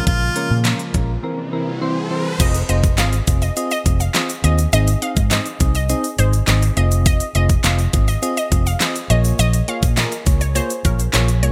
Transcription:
Already playing: analog synth pad C#3 F3 G#3 A#3 F4, synth keys G#3 C#4 A#4
0.07 fingered electric bass A#1, harmonica F4, kick, closed hi-hat, riser
0.36 synth keys G#3 C#4 A#4, closed hi-hat
0.51 fingered electric bass A#2
0.65 synth keys G#3 C#4 A#4, snare, clap, closed hi-hat
0.79 closed hi-hat
0.94 fingered electric bass A#1, synth keys G#3 C#4 A#4, kick, closed hi-hat
1.23 analog synth pad C3 E3 G3 E4, synth keys E3 C4 A#4
1.53 synth keys E3 C4 A#4
1.81 synth keys E3 C4 C5
2.11 synth keys E3 C4 C5
2.40 fingered electric bass F1, synth keys C4 F4 G#4 D#5, synth pluck D#5, kick, closed hi-hat, crash, shaker
2.54 closed hi-hat, shaker
2.69 fingered electric bass F1, synth keys C4 F4 G#4 C5, synth pluck D#5, closed hi-hat
2.83 kick, closed hi-hat, shaker
2.98 fingered electric bass G#1, synth keys C4 F4 G#4 D#5, synth pluck F5, snare, clap, closed hi-hat, shaker
3.13 closed hi-hat, shaker
3.27 fingered electric bass F1, synth keys C4 F4 G#4 D#5, kick, closed hi-hat, shaker
3.42 synth pluck D#5, closed hi-hat, shaker
3.56 synth keys C4 F4 G#4 D#5, closed hi-hat, shaker
3.71 synth pluck D#5, closed hi-hat, shaker
3.85 fingered electric bass F1, synth keys C4 F4 G#4 D#5, kick, closed hi-hat, shaker
4.00 synth pluck F5, closed hi-hat, shaker
4.14 synth keys C4 F4 G#4 D#5, snare, clap, closed hi-hat, shaker
4.29 closed hi-hat, shaker
4.44 fingered electric bass D#2, synth keys C4 F4 G#4 D#5, synth pluck D#5, closed hi-hat
4.58 closed hi-hat, shaker
4.73 fingered electric bass G#1, synth keys C4 D#4 G#4 D#5, synth pluck D#5, closed hi-hat, shaker
4.87 closed hi-hat, shaker
5.02 synth keys C4 D#4 G#4 D#5, synth pluck F5, closed hi-hat
5.16 fingered electric bass G#2, kick, closed hi-hat, shaker
5.31 synth keys C4 D#4 G#4 D#5, synth pluck D#5, snare, clap, closed hi-hat, shaker
5.46 closed hi-hat, shaker
5.60 fingered electric bass C2, synth keys C4 D#4 G#4 D#5, kick, closed hi-hat, shaker
5.75 synth pluck D#5, closed hi-hat, shaker
5.89 synth keys C4 D#4 G#4 D#5, closed hi-hat, shaker
6.04 closed hi-hat, shaker
6.18 fingered electric bass G#1, synth keys C4 D#4 G#4 D#5, synth pluck C5, closed hi-hat, shaker
6.33 closed hi-hat, shaker
6.47 fingered electric bass G#1, synth keys C4 D#4 G#4 D#5, snare, clap, closed hi-hat, shaker
6.62 closed hi-hat, shaker
6.77 fingered electric bass F1, synth keys C4 F4 G#4 D#5, synth pluck D#5, closed hi-hat
6.91 closed hi-hat, shaker
7.06 synth pluck D#5, kick, closed hi-hat, shaker
7.20 closed hi-hat, shaker
7.35 fingered electric bass F1, synth keys C4 F4 G#4 D#5, synth pluck D#5, closed hi-hat
7.49 kick, closed hi-hat, shaker
7.64 fingered electric bass F1, synth keys C4 F4 G#4 D#5, synth pluck F5, snare, clap, closed hi-hat, shaker
7.79 closed hi-hat, shaker
7.93 fingered electric bass G#1, synth keys C4 F4 G#4 D#5, kick, closed hi-hat, shaker
8.08 synth pluck D#5, closed hi-hat, shaker
8.22 synth keys C4 F4 G#4 D#5, closed hi-hat, shaker
8.37 synth pluck D#5, closed hi-hat, shaker
8.51 fingered electric bass F1, synth keys C4 F4 G#4 D#5, kick, closed hi-hat, shaker
8.66 synth pluck F5, closed hi-hat, shaker
8.80 synth keys C4 F4 G#4 D#5, snare, clap, closed hi-hat, shaker
8.95 closed hi-hat, shaker
9.10 fingered electric bass A#1, synth keys A#3 F4 G#4 C#5, synth pluck D#5, closed hi-hat
9.24 closed hi-hat, shaker
9.39 fingered electric bass A#1, synth pluck D#5, closed hi-hat, shaker
9.53 closed hi-hat, shaker
9.68 synth keys A#3 F4 G#4 C#5, synth pluck F5, closed hi-hat
9.82 fingered electric bass A#2, kick, closed hi-hat, shaker
9.97 synth keys A#3 F4 G#4 A#4, synth pluck D#5, snare, clap, closed hi-hat, shaker
10.12 closed hi-hat, shaker
10.26 fingered electric bass C#2, synth keys A#3 F4 G#4 C#5, kick, closed hi-hat, shaker
10.41 synth pluck C#5, closed hi-hat, shaker
10.55 synth keys A#3 F4 G#4 C#5, synth pluck C5, closed hi-hat, shaker
10.70 closed hi-hat, shaker
10.84 fingered electric bass A#1, synth keys A#3 F4 G#4 C#5, synth pluck A#4, kick, closed hi-hat, shaker
10.99 closed hi-hat, shaker
11.13 fingered electric bass A#1, synth keys A#3 F4 G#4 C#5, snare, clap, closed hi-hat, shaker
11.28 closed hi-hat, shaker
11.43 fingered electric bass C2, synth keys A#3 F4 G#4 C#5, synth pluck C#5, closed hi-hat

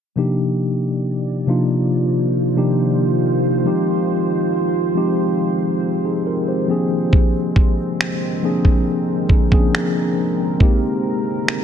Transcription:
0.16 tine electric piano C3 F3 A#3 D4 D#4 G4, ambient pad D#3 A#3 F4 C5 D5
1.47 tine electric piano C3 F3 A#3 D4 D#4 F4
2.55 tine electric piano C3 F3 A#3 D4 D#4 G4
3.64 tine electric piano F3 G#3 C4 D#4 G4, ambient pad G#3 C4
4.95 tine electric piano F3 G#3 C4 D#4 G4
6.05 tine electric piano D#4 G#4
6.27 tine electric piano F4 A#4
6.48 tine electric piano G4 C5
6.68 ambient pad D3 A#4, tine electric piano F3 A#3 C4 D4 G#4
7.13 kick
7.56 kick
8.01 finger snap
8.42 tine electric piano F3 A#3 C4 D4 G#4, ambient pad G5
8.65 kick
9.29 kick
9.51 tine electric piano F3 A#3 C4 C#4 G#4, kick
9.60 tine electric piano D4
9.75 finger snap
10.59 ambient pad D#3 G4, tine electric piano G#3 A#3 C4 D#4 G4, kick
11.48 finger snap

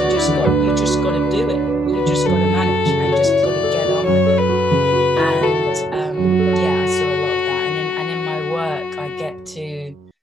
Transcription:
Already playing: grand piano D2 F#4 B4 C#5 D5 F#5, ambient pad D4 F#4 B4, cello F#4, violin D5
0.08 grand piano F#4
0.17 cello E4
0.28 grand piano D3
0.45 grand piano D2 B4, cello D4, violin B4
0.67 grand piano D5
0.87 grand piano F#4
1.08 grand piano D5
1.27 grand piano B4
1.48 grand piano C#5
1.67 grand piano B4
1.86 grand piano F#4
1.95 violin B4
2.06 grand piano D3
2.26 grand piano F#2, violin A4
2.46 grand piano A4
2.66 grand piano F#4
2.86 grand piano C#3
3.04 grand piano F#4
3.13 violin C#5
3.24 grand piano E4
3.43 grand piano F#4, violin D5
3.63 grand piano A4
3.85 grand piano F#4
4.06 grand piano F#2, violin C#5
4.26 grand piano A4
4.38 violin B4
4.49 grand piano F#4
4.71 grand piano C#3
4.93 grand piano F#4
5.17 grand piano E4
5.41 grand piano F#4, violin A4
5.66 grand piano C#5
5.93 grand piano F#4
6.17 grand piano F#2, violin F#4
6.25 grand piano F#3
6.32 grand piano F#4
6.39 grand piano A4
6.46 grand piano C#5
6.53 grand piano A5

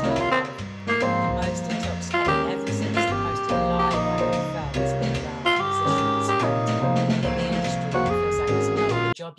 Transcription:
Already playing: upright bass C2, tenor saxophone D#4
0.03 grand piano C3 G3 F4 A#4 C#5, snare
0.10 tenor saxophone E4
0.16 upright bass D#2, hi-hat pedal, ride
0.20 tenor saxophone F4
0.32 tenor saxophone C4
0.45 ride
0.58 upright bass G2, ride
0.87 tenor saxophone A#3, snare
1.00 upright bass G#2, grand piano F3 A#3 D#4 G#4 C5, tenor saxophone C4, ride
1.27 muted upright bass stroke, kick
1.41 upright bass G2, hi-hat pedal, ride
1.69 muted upright bass stroke, snare, ride
1.83 upright bass F2, hi-hat pedal, ride
2.11 tenor saxophone F4, ride
2.25 upright bass D#2, grand piano D#3 G#3 C#4 G4 A#4, tenor saxophone G4, ride
2.53 muted upright bass stroke
2.66 upright bass G#1, hi-hat pedal, ride
2.80 snare
2.93 tenor saxophone F4, snare, ride
3.07 upright bass G1, ride
3.12 tenor saxophone G4
3.35 muted upright bass stroke
3.49 upright bass C2, grand piano F3 A#3 D#4 G#4 C5, ride
3.79 tenor saxophone G4
3.90 upright bass A#1, hi-hat pedal, ride
3.94 tenor saxophone D#4
4.18 grand piano F3 A#3 D#4 G#4 C5, ride
4.32 upright bass C#2, hi-hat pedal, ride
4.60 kick
4.73 upright bass C2, grand piano C3 G3 F4 A#4 C#5, ride
5.01 snare
5.14 upright bass D#2, hi-hat pedal, ride
5.45 tenor saxophone F4
5.55 upright bass G2, ride
5.60 tenor saxophone G4
5.84 grand piano D#3 G#3 C#4 G4 A#4
5.97 upright bass G#2, ride
6.28 tenor saxophone G4
6.38 upright bass A#2, grand piano C3 G3 F4 A#4 C#5, hi-hat pedal, ride
6.43 tenor saxophone D#4
6.67 snare, ride
6.80 upright bass C3, grand piano F3 A#3 D#4 G#4 C5
6.95 snare
7.09 snare
7.22 upright bass C#2, grand piano F3 A#3 D#4 G#4 C5, kick, crash
7.37 snare
7.51 snare
7.63 upright bass C2, hi-hat pedal, ride
7.91 grand piano F3 A#3 D#4 G#4 C5, tenor saxophone F#4, ride
8.05 upright bass F1, ride
8.10 tenor saxophone G#4
8.33 kick
8.47 upright bass G#1, grand piano D#3 G#3 C#4 F#4 A#4, ride
8.75 tenor saxophone G#4, snare
8.87 upright bass A#1, hi-hat pedal, ride
8.92 tenor saxophone F4

